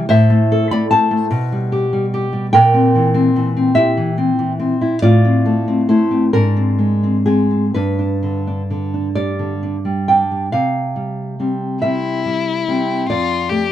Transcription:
0.09 1.27 A2 medium
0.09 0.68 C5 loud
0.09 0.67 E5 medium
0.30 0.62 A3 medium
0.52 0.83 A4 medium
0.71 1.03 A3 medium
0.71 0.90 D5 medium
0.71 0.90 B5 loud
0.91 1.23 A4 medium
0.91 2.50 C5 medium
0.91 2.49 A5 loud
1.11 1.30 A3 medium
1.31 2.50 B2 medium
1.52 1.84 G3 medium
1.72 2.05 G4 medium
1.93 2.25 G3 medium
2.14 2.46 G4 medium
2.33 2.53 G3 medium
2.53 4.98 A#2 medium
2.53 3.73 A#4 medium
2.53 3.72 G5 loud
2.74 3.07 C4 medium
2.95 3.28 E3 medium
3.14 3.48 C4 medium
3.36 3.69 E3 medium
3.57 3.89 C4 medium
3.75 4.09 E4 medium
3.75 4.15 G4 medium
3.75 4.15 E5 loud
3.97 4.30 E3 medium
4.18 4.51 C4 medium
4.39 4.72 E3 medium
4.59 4.93 C4 medium
4.81 5.02 E4 medium
5.02 6.29 A2 medium
5.02 5.85 F4 medium
5.02 5.85 D5 loud
5.25 5.59 C4 medium
5.46 5.80 A3 medium
5.68 6.02 C4 medium
5.89 6.24 A3 medium
5.89 6.31 E4 medium
5.89 6.32 C5 medium
6.11 6.33 C4 soft
6.33 7.71 G#2 medium
6.33 7.22 D4 medium
6.33 7.22 A#4 medium
6.57 6.93 C4 medium
6.79 7.16 G#3 soft
7.03 7.26 C4 medium
7.26 7.65 G#3 soft
7.26 7.49 C4 medium
7.26 7.72 G#4 medium
7.51 7.75 C4 soft
7.74 10.50 G2 medium
7.74 7.98 D4 medium
7.74 9.12 B4 medium
7.99 8.38 D4 soft
8.23 8.61 D3 soft
8.47 8.85 D4 soft
8.70 9.07 D3 soft
8.94 9.30 D4 soft
9.15 9.52 G3 soft
9.15 10.04 D5 medium
9.39 9.76 D3 soft
9.63 10.00 D4 soft
9.85 10.23 G3 soft
10.08 10.45 D4 soft
10.08 10.52 G5 medium
10.31 10.54 G3 soft
10.52 13.05 C3 medium
10.52 11.77 F5 medium
10.96 11.35 G3 soft
11.40 11.78 G3 soft
11.40 11.78 C4 soft
11.82 12.21 G3 soft
11.82 12.21 C4 soft
11.82 13.06 E4 medium
11.82 13.05 E5 medium
12.26 12.64 G3 soft
12.68 13.05 G3 soft
12.68 13.06 C4 medium
13.09 13.71 F2 medium
13.09 13.51 F4 medium
13.09 13.71 D5 medium
13.50 13.71 A3 soft
13.50 13.71 G4 medium

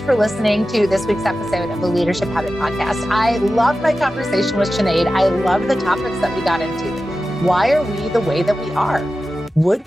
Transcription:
0.00 0.83 G1 soft
0.00 0.83 G2 soft
0.00 2.21 G2 soft
0.00 1.73 D3 soft
0.00 0.83 B3 soft
0.00 0.85 B3 soft
0.00 0.43 D4 soft
0.00 0.46 G4 medium
0.00 1.29 G4 soft
0.00 2.14 B4 soft
0.00 0.82 D5 soft
0.44 2.98 D4 soft
0.44 0.89 F#4 medium
0.86 2.18 A1 soft
0.86 2.18 A2 soft
0.86 2.16 A3 soft
0.86 3.37 B3 soft
0.86 1.77 E4 medium
0.86 2.15 D5 soft
1.30 3.77 G4 soft
1.75 2.21 D3 soft
1.75 2.13 D4 medium
2.12 2.20 A4 soft
2.18 4.52 B1 soft
2.18 4.52 B2 soft
2.18 4.59 B2 soft
2.18 3.35 G3 soft
2.18 3.77 G4 medium
2.18 7.02 B4 soft
2.18 3.35 E5 soft
2.59 4.16 G3 soft
2.99 4.60 D4 soft
3.38 5.76 B3 soft
3.38 3.77 B3 medium
3.38 4.56 D5 medium
3.77 4.16 E4 soft
3.77 6.18 G4 soft
4.17 4.95 G3 soft
4.17 4.56 D4 medium
4.17 4.53 B4 medium
4.55 7.03 C2 medium
4.55 7.02 C3 soft
4.55 7.10 C3 medium
4.55 5.75 C4 soft
4.55 5.38 A4 medium
4.55 5.75 C5 soft
4.97 6.62 G3 soft
5.36 7.11 E4 soft
5.36 5.79 G4 medium
5.77 7.07 B3 soft
5.77 7.11 B3 soft
5.77 6.21 F#4 medium
5.77 7.07 E5 soft
6.19 7.06 E4 medium
6.19 7.11 G4 soft
6.63 7.11 G3 soft
7.06 9.45 D2 soft
7.06 9.45 D3 soft
7.06 9.49 D3 soft
7.06 9.49 A3 soft
7.06 9.29 F#4 medium
7.06 9.45 D5 soft
7.06 9.45 F#5 soft
7.53 9.27 A3 soft
7.96 9.49 D5 soft
8.39 9.49 D4 soft
8.84 9.49 A4 soft
9.28 9.49 A3 soft
9.28 9.49 A4 medium

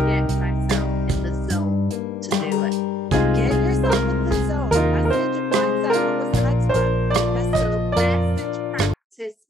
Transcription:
0.00 0.26 C2 medium
0.00 1.49 C3 medium
0.00 1.90 A#3 soft
0.00 0.29 D#4 soft
0.00 1.47 D#4 soft
0.00 1.47 G4 soft
0.00 1.46 A#4 medium
0.29 1.46 C2 medium
0.29 0.70 D#4 soft
0.29 closed hi-hat soft
0.69 2.30 G3 soft
0.69 3.07 D#4 soft
0.69 cross-stick medium
0.69 closed hi-hat medium
1.09 kick medium
1.09 closed hi-hat soft
1.50 1.88 G2 medium
1.50 3.12 G2 medium
1.50 closed hi-hat medium
1.91 3.12 A#3 medium
1.91 closed hi-hat soft
2.31 3.07 G3 medium
2.31 2.52 G4 medium
2.31 cross-stick medium
2.31 closed hi-hat soft
2.52 3.11 A#4 soft
2.72 closed hi-hat soft
3.11 3.48 C2 medium
3.11 4.72 C3 medium
3.11 3.90 G#3 medium
3.11 5.13 C4 medium
3.11 4.70 D#4 soft
3.11 4.69 F4 medium
3.11 3.52 F4 medium
3.11 3.49 G#4 medium
3.11 kick medium
3.11 closed hi-hat medium
3.50 4.68 C2 medium
3.50 3.92 F4 medium
3.50 3.82 G#4 medium
3.50 closed hi-hat soft
3.83 3.91 C5 medium
3.90 5.53 G#3 medium
3.90 6.34 F4 medium
3.90 4.28 A#4 medium
3.90 cross-stick medium
3.90 closed hi-hat medium
4.31 4.69 G#4 medium
4.31 kick medium
4.31 closed hi-hat soft
4.71 5.09 D#2 medium
4.71 6.34 C3 medium
4.71 5.93 F4 medium
4.71 5.03 A#4 medium
4.71 closed hi-hat medium
4.76 6.32 D#4 medium
5.05 5.12 A#4 soft
5.10 6.30 C4 medium
5.10 5.49 C5 medium
5.10 closed hi-hat soft
5.51 6.30 G#3 medium
5.51 6.30 G#4 medium
5.51 5.94 C5 medium
5.51 cross-stick medium
5.51 closed hi-hat medium
5.90 6.68 A#4 medium
5.90 closed hi-hat soft
5.94 7.52 D4 medium
5.94 7.52 F4 medium
6.33 6.71 A#1 medium
6.33 7.95 A#2 medium
6.33 7.14 F4 medium
6.33 kick medium
6.33 closed hi-hat medium
6.69 7.14 C5 medium
6.74 7.92 A#1 medium
6.74 8.94 A#4 medium
6.74 closed hi-hat soft
7.10 7.54 D5 medium
7.10 closed hi-hat medium
7.15 8.94 F3 medium
7.15 8.94 F4 medium
7.15 cross-stick medium
7.53 7.96 D#5 medium
7.53 kick medium
7.53 closed hi-hat soft
7.92 8.34 F2 medium
7.92 8.94 A#2 soft
7.92 8.94 D5 medium
7.96 8.94 F4 medium
7.96 8.94 A#4 medium
7.96 closed hi-hat medium
8.37 8.94 D4 soft
8.37 closed hi-hat soft
8.78 8.94 G1 medium
8.78 8.94 D3 soft
8.78 cross-stick medium
8.78 closed hi-hat medium

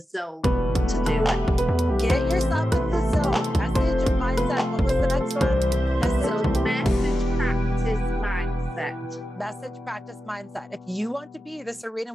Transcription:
0.43 0.67 E1 loud
0.43 0.70 B2 loud
0.43 0.70 E3 medium
0.43 0.70 G3 medium
0.43 1.03 B3 medium
0.43 0.71 B3 loud
0.43 2.08 G4 medium
0.43 1.03 B4 loud
0.43 2.08 B4 medium
0.43 3.72 E5 medium
0.43 2.08 B5 medium
0.43 kick loud
0.43 closed hi-hat medium
0.65 0.75 G1 loud
0.75 1.45 E1 loud
0.75 1.01 B2 medium
0.75 1.01 E3 medium
0.75 1.02 G3 medium
0.75 1.02 A3 medium
0.75 kick loud
0.75 closed hi-hat medium
1.05 1.75 B2 medium
1.05 1.75 E3 medium
1.05 1.75 G3 medium
1.05 1.76 A3 medium
1.05 1.25 A3 medium
1.05 1.24 A4 medium
1.05 cross-stick medium
1.05 closed hi-hat medium
1.27 1.57 G3 medium
1.27 1.56 G4 medium
1.27 clap loud
1.48 1.68 E1 loud
1.48 kick medium
1.58 1.88 B3 medium
1.58 1.87 B4 medium
1.58 closed hi-hat medium
1.69 1.91 E2 loud
1.79 closed hi-hat medium
1.89 2.09 B1 loud
1.89 2.07 G3 medium
1.89 2.07 G4 medium
2.00 closed hi-hat medium
2.09 2.53 A1 loud
2.09 2.35 C3 loud
2.09 2.36 E3 medium
2.09 2.36 A3 medium
2.09 2.36 C4 loud
2.09 2.69 C4 medium
2.09 5.38 A4 medium
2.09 2.68 C5 loud
2.09 5.38 C6 medium
2.09 kick loud
2.09 closed hi-hat medium
2.31 closed hi-hat medium
2.40 2.66 C3 medium
2.40 2.67 E3 medium
2.40 2.67 A3 medium
2.40 2.67 C4 medium
2.40 closed hi-hat medium
2.51 2.71 A2 loud
2.71 3.12 A1 loud
2.71 3.06 C3 medium
2.71 3.06 E3 medium
2.71 3.07 A3 medium
2.71 2.90 B3 medium
2.71 3.07 B3 medium
2.71 2.90 B4 medium
2.71 kick loud
2.71 cross-stick medium
2.71 closed hi-hat medium
2.93 3.22 A3 medium
2.93 3.22 A4 medium
3.13 3.33 A1 loud
3.13 3.65 C3 medium
3.13 3.65 E3 medium
3.13 3.66 A3 medium
3.13 3.66 C4 medium
3.13 kick medium
3.24 3.33 G3 medium
3.24 3.33 G4 medium
3.24 closed hi-hat medium
3.34 3.73 A3 medium
3.34 3.73 A4 medium
3.34 clap loud
3.44 closed hi-hat medium
3.55 3.75 A1 loud
3.55 kick loud
3.55 closed hi-hat medium
3.74 4.05 F1 loud
3.74 4.01 C3 medium
3.74 4.01 F3 medium
3.74 4.01 A3 loud
3.74 4.02 C4 loud
3.74 4.34 C4 medium
3.74 4.34 C5 loud
3.74 5.39 F5 medium
3.74 kick loud
3.74 closed hi-hat medium
4.06 4.46 F1 loud
4.06 4.32 C3 medium
4.06 4.32 F3 medium
4.06 4.32 A3 medium
4.06 4.33 C4 loud
4.06 kick loud
4.06 closed hi-hat medium
4.37 5.06 C3 medium
4.37 5.06 F3 medium
4.37 5.07 A3 medium
4.37 4.56 B3 medium
4.37 5.07 C4 medium
4.37 4.55 B4 medium
4.37 cross-stick medium
4.37 closed hi-hat medium
4.58 4.88 A3 medium
4.58 4.87 A4 medium
4.58 clap loud
4.79 4.99 F1 loud
4.79 kick medium
4.89 5.19 C4 medium
4.89 5.18 C5 loud
4.89 closed hi-hat medium
5.00 5.19 F1 loud
5.10 closed hi-hat medium
5.21 5.39 A3 medium
5.21 5.38 A4 medium
5.31 closed hi-hat medium
5.41 6.01 C2 loud
5.41 5.67 C3 loud
5.41 5.67 E3 medium
5.41 5.67 G3 medium
5.41 6.00 C4 medium
5.41 5.68 C4 loud
5.41 6.84 G4 medium
5.41 5.99 C5 loud
5.41 6.84 C5 medium
5.41 6.84 E5 medium
5.41 6.84 C6 medium
5.41 kick loud
5.41 closed hi-hat medium
5.62 closed hi-hat medium
5.72 5.98 C3 medium
5.72 5.98 E3 medium
5.72 5.98 G3 medium
5.72 5.98 C4 medium
5.72 closed hi-hat medium
6.02 6.23 C2 loud
6.02 6.37 C3 medium
6.02 6.37 E3 medium
6.02 6.38 G3 medium
6.02 6.22 B3 medium
6.02 6.38 C4 medium
6.02 6.21 B4 medium
6.02 kick loud
6.02 cross-stick medium
6.02 closed hi-hat medium
6.24 6.53 A3 medium
6.24 6.53 A4 medium
6.43 6.64 C2 loud
6.43 6.85 C3 medium
6.43 6.83 E3 medium
6.43 6.85 G3 medium
6.43 6.86 C4 medium
6.43 kick medium
6.55 6.64 G3 medium
6.55 6.64 G4 medium
6.55 closed hi-hat medium
6.65 6.85 A3 medium
6.65 6.85 A4 medium
6.82 8.68 E1 loud
6.82 10.56 B2 medium
6.82 10.58 E3 medium
6.82 8.27 G3 medium
6.82 10.59 E4 medium
6.82 10.59 G4 medium
6.82 10.59 B4 medium
6.82 10.59 G5 loud
6.82 kick loud
6.82 crash medium
6.87 10.60 G3 medium
6.87 10.62 B3 medium

